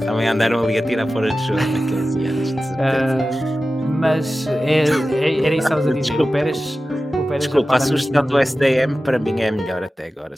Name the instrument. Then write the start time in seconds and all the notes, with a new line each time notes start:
nylon-string guitar
Already playing: A#2 A#3 D4
0.02 G3 D5
0.22 G4
0.43 G3
0.63 A#3 D5
0.85 C4
1.08 A#3
1.30 C3 A5
1.53 D#4
1.75 C4
1.94 G3
2.16 G4
2.37 G3
2.58 C4 G5
2.79 D4
2.99 C4
3.19 C3 F5
3.41 D#4
3.62 C4
3.82 A3
4.05 A4
4.25 A3
4.46 C4 D#5
4.70 D4
4.91 C4
5.12 C#3 G4
5.34 A3
5.43 B4
5.56 A3 E4
5.77 D3 C5
6.00 A#3
6.10 A#4
6.22 A#3 G4
6.42 D3 F#4
6.66 C4
6.90 C4 D4
7.13 G2 F#4
7.38 D4
7.63 D3
7.85 A#3 G4
8.11 D3
8.33 A#3
8.56 D3
8.81 D#3
9.05 D3
9.26 G2 G4
9.43 A4
9.59 A#4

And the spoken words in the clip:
Também andaram ali a tirar fora de jogo naqueles dias. Uh, mas é, é, era isso que estavas a dizer. Desculpa, o Pérez, o Pérez desculpa a sugestão do SDM para mim é melhor até agora.